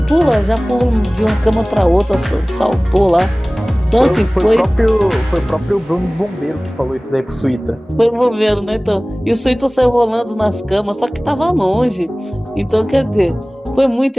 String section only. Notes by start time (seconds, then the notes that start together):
Already playing: D#4 C#5 F#6
0.56 F#4 C5 G#5
1.77 C#4
2.49 A#4
3.44 D#4 C#5 F#5
4.40 F#4 C5 G#5
5.60 C#4 C5 G#5
6.31 F#3 F5 A#5
7.28 F#4 D#5 C#6
8.24 G#4 F#5 C6
9.45 G#4 C#5
10.17 A#4 F5 A#5
11.12 D#5 C#6
12.09 G#4 F#5 C6
13.28 C#5 C6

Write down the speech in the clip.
pula, já pula de uma cama para outra, saltou lá. Então, foi, assim, foi, foi... O próprio, foi o próprio Bruno Bombeiro que falou isso daí pro Suíta. Foi o Bombeiro, né? Então, e o Suíta saiu rolando nas camas, só que tava longe. Então, quer dizer, foi muito